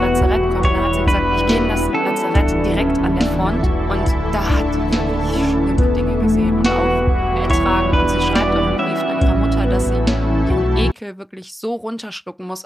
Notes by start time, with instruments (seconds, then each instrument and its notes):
Already playing: sub bass E1, ambient pad E3 G3 B3 E4 F#4, clean electric guitar B3, pedal steel guitar F#4
0.21 clean electric guitar F#4, kick
0.63 clean electric guitar E4, pedal steel guitar C#5, kick, closed hi-hat
1.07 clean electric guitar D4, pedal steel guitar B4, kick
1.49 snare, closed hi-hat
1.93 clean electric guitar C#4, pedal steel guitar A4
2.35 sub bass D1, ambient pad D3 A3 E4 A4, clean electric guitar D4, kick, closed hi-hat
2.78 clean electric guitar C#4
2.99 sub bass D1
3.20 clean electric guitar D4, snare, closed hi-hat
3.63 sub bass E1, clean electric guitar F#4, kick
4.06 sub bass D1, clean electric guitar E4, kick, closed hi-hat
4.50 clean electric guitar D4, kick
4.92 snare, closed hi-hat
5.36 clean electric guitar C#4
5.78 sub bass E1, ambient pad E3 G3 B3 E4 F#4, clean electric guitar B3, kick, closed hi-hat
6.21 clean electric guitar A3
6.43 sub bass E1
6.64 clean electric guitar B3, pedal steel guitar F#4, snare, closed hi-hat
7.07 clean electric guitar F#4, kick
7.50 clean electric guitar E4, pedal steel guitar C#5, kick, closed hi-hat
7.93 clean electric guitar D4, pedal steel guitar B4, kick
8.35 pedal steel guitar D5, snare, closed hi-hat
8.79 clean electric guitar C#4, pedal steel guitar E5
9.20 sub bass A1, ambient pad E3 A3 E4 A4, clean electric guitar C#4, kick, closed hi-hat
9.64 clean electric guitar B3
9.86 sub bass A1
10.07 clean electric guitar C#4, snare, closed hi-hat
10.50 sub bass B1, clean electric guitar F#4, kick